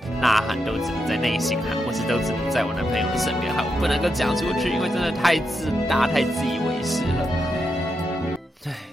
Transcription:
<<
  \new Staff \with { instrumentName = "Violin section" } { \time 3/4 \key e \major \tempo 4 = 129 e''4. gis''8 fis''8 e''8 | cis''8 dis''8 e''4. r8 | fis''4. a''16 gis''16 fis''8. e''16 | a''4 gis''4. r8 |
e''4. gis''8 fis''8 e''8 | cis''8 dis''8 e''4. r8 | }
  \new Staff \with { instrumentName = "Violin section" } { \time 3/4 \key e \major << { cis''4 b'4 b'4 | cis''4 cis''4 cis''4 | b'4 a'4 gis'8 a'8 | b'4 b'4 b'8 r8 |
b'8 b'8 b'8 b'8 b'8 b'8 | a'8 a'8 a'8 a'8 a'8 a'8 | } \\ { gis'4 e'4 gis'4 | a'4 a'4 gis'4 | fis'2 e'4 | e'4 e'4 dis'8 r8 |
e'8 e'8 e'8 e'8 e'8 e'8 | fis'8 fis'8 fis'8 fis'8 fis'8 fis'8 | } >> }
  \new Staff \with { instrumentName = "Viola section" } { \time 3/4 \key e \major << { e'4 fis'8 e'8 dis'4 | cis'4 cis'8 fis'8 e'4 | b2 cis'4 | b4 b4 b8 r8 |
b8 b8 b8 b8 b8 b8 | cis'8 cis'8 cis'8 cis'8 cis'8 cis'8 | } \\ { b4 cis'4 b4 | a4 a4 cis'4 | fis2 gis4 | gis4 gis4 fis8 r8 |
gis8 gis8 gis8 gis8 gis8 gis8 | fis8 fis8 fis8 fis8 fis8 fis8 | } >> }
  \new Staff \with { instrumentName = "Cello section" } { \clef bass \time 3/4 \key e \major e,2.~ | e,2. | dis,2 cis4 | b,2~ b,8 r8 |
e,8 e,8 e,8 e,8 e,8 e,8 | e,8 e,8 e,8 e,8 e,8 e,8 | }
  \new Staff \with { instrumentName = "Double bass section" } { \clef bass \time 3/4 \key e \major e,,4 r2 | r2. | dis,4 r4 cis,4 | b,,4 r2 |
e,,8 r2 r8 | e,,8 r2 r8 | }
>>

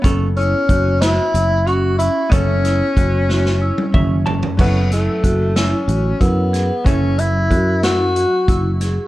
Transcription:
<<
  \new Staff \with { instrumentName = "Vibraphone" } { \time 7/8 \key fis \minor \tempo 4 = 92 cis'8 e'8 fis'8 fis'8 e'8 cis'8 cis'8 | cis'8 e'8 fis'8 fis'8 e'8 cis'8 cis'8 | cis'8 e'8 fis'8 e'8 fis'8 e'8 gis'8 | cis'8 e'8 fis'8 e'8 fis'8 e'8 gis'8 | }
  \new Staff \with { instrumentName = "Hollow-body jazz guitar" } { \time 7/8 \key fis \minor << { r2. r8 | r2 r8 e''8 a''8 | r2. r8 | r2. r8 | } \\ { <b cis' a'>2.~ <b cis' a'>8 | <b cis' a'>2.~ <b cis' a'>8 | <fis cis' e' a'>2.~ <fis cis' e' a'>8 | <fis cis' e' a'>2.~ <fis cis' e' a'>8 | } >> }
  \new Staff \with { instrumentName = "Tenor saxophone" } { \time 7/8 \key fis \minor r8 cis'4 e'4 fis'8 e'8 | cis'2. r8 | b8 a4 cis'4 b4 | cis'8 e'4 fis'4. r8 | }
  \new Staff \with { instrumentName = "Fretless electric bass" } { \clef bass \time 7/8 \key fis \minor fis,,4 fis,,4 fis,,4. | fis,,4 fis,,4. fis,,4 | fis,,4 fis,,4 a,,8 fis,4 | fis,,4 fis,4. fis,,4 | }
  \new DrumStaff \with { instrumentName = "Drums" } \drummode { \time 7/8 <hh bd>8 hh8 <hh bd>8 <hh sn>8 hh8 hh8 hh8 | <hh bd>8 <hh sn>8 <hh bd>8 sn16 sn8 tommh16 <bd toml>8 tomfh16 tomfh16 | <cymc bd>8 <hh sn>8 <hh bd>8 <hh sn>8 hh8 <hh bd>8 <hh sn>8 | <hh bd>8 hh8 <hh bd>8 <hh sn>8 hh8 <hh bd>8 <hh sn>8 | }
>>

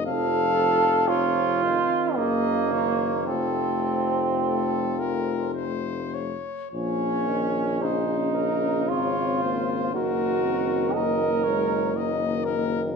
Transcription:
<<
  \new Staff \with { instrumentName = "Cornet" } { \time 3/4 \key f \phrygian \tempo 4 = 56 f''4 des''8 c''8 ees''8 des''8 | a'4 a'8 bes'8 c''8 des''8 | des''4 c''8 bes'8 des''8 c''8 | bes'4 ees''8 des''8 ees''8 bes'8 | }
  \new Staff \with { instrumentName = "Flugelhorn" } { \time 3/4 \key f \phrygian a'4 f'4 bes4 | c'2 r4 | des'4 ees'4 f'4 | ges'4 bes'4. r8 | }
  \new Staff \with { instrumentName = "Euphonium" } { \time 3/4 \key f \phrygian c'8. r16 c'4 bes4 | a2~ a8 r8 | bes4 des'4 c'8 bes8 | bes8 c'8 bes8 aes8 bes4 | }
  \new Staff \with { instrumentName = "Euphonium" } { \clef bass \time 3/4 \key f \phrygian f8. r16 f8 ees8 des8 ees8 | f2~ f8 r8 | f8 ees8 des2 | ees2 ees4 | }
  \new Staff \with { instrumentName = "Tuba" } { \clef bass \time 3/4 \key f \phrygian f,,4.~ f,,16 r16 ges,,4 | f,,2~ f,,8 r8 | bes,,2 aes,,4 | ges,,2. | }
>>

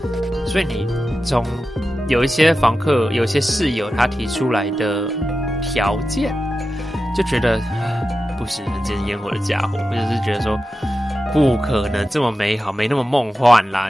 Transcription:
<<
  \new Staff \with { instrumentName = "Harp" } { \time 4/4 \key f \minor \tempo 4 = 139 bes'4 aes'8. g'16 f'2 | c''8 ees''4 c''4 f'8 g'4 | aes'4 g'8. f'16 ees'2 | f''8 aes''4 c'''4 g''8 aes''4 |
bes''4 aes''8. g''16 f''2 | c'''8 ees'''4 c'''4 f''8 g''4 | aes''4 g''8. f''16 ees''2 | }
  \new Staff \with { instrumentName = "808-style bass" } { \clef bass \time 4/4 \key f \minor bes,,4 bes,,8. bes,8. bes,,8. des,16 r8 | c,4 r8 g,2~ g,8 | des,8 r8 c,4 r2 | f,,4. aes,,2~ aes,,8 |
bes,,4 bes,,8. bes,8. bes,,8. des,16 r8 | c,4 r8 g,2~ g,8 | des,8 r8 c,4. des,4 f,8 | }
>>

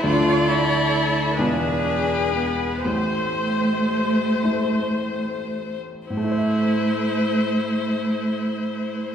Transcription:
<<
  \new Staff \with { instrumentName = "Viola" } { \time 6/8 \key a \minor \tempo 4. = 39 d''4. b'4. | c''2~ c''16 r8. | e'2. | }
  \new Staff \with { instrumentName = "Violin" } { \time 6/8 \key a \minor a'4. gis'4. | c''2~ c''8. r16 | c''2. | }
  \new Staff \with { instrumentName = "Cello" } { \time 6/8 \key a \minor f'8 e'4 d'4 b8 | a2~ a8 r8 | a2. | }
  \new Staff \with { instrumentName = "Grand piano" } { \time 6/8 \key a \minor <d, d a d' d''>4. <e,, e, gis f' b'>4. | <a,, a,>4. <a e' c''>4. | <a, a e' c'' e''>2. | }
>>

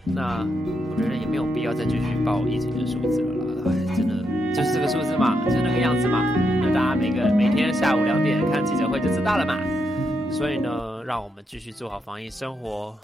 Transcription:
<<
  \new Staff \with { instrumentName = "Cello" } { \time 3/4 \key fis \major \tempo 4 = 100 dis2.~ | dis2~ dis8 r8 | r4 fis'4 dis'8 eis'8 | fis'4 gis'8 fis'8 dis'8 cis'8 |
b8 dis'4. eis'4 | dis'2~ dis'8 r8 | }
  \new Staff \with { instrumentName = "Felt piano" } { \time 3/4 \key fis \major << { r2. | r2 b'4 | cis''4. fis''8 dis''4 | cis''8 b'4 r4. |
dis''4 cis''4 b'4 | ais'2~ ais'8 cis''8 | } \\ { fis,8 dis'8 fis'8 ais8 dis'8 fis'8 | b,,8 dis'8 fis'8 b8 dis'8 fis'8 | fis,8 ais8 dis'8 cis8 dis'8 ais8 | b,,8 b8 dis'8 fis,8 dis'8 b8 |
gis,8 b8 dis'8 dis8 dis'8 b8 | fis,8 cis'8 dis'8 cis8 dis'8 cis'8 | } >> }
>>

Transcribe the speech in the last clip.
那我觉得也没有必要再继续报疫情的数字了啦。哎，真的就是这个数字嘛，就是那个样子嘛。那大家每个每天下午两点看记者会就知道了嘛。所以呢，让我们继续做好防疫生活。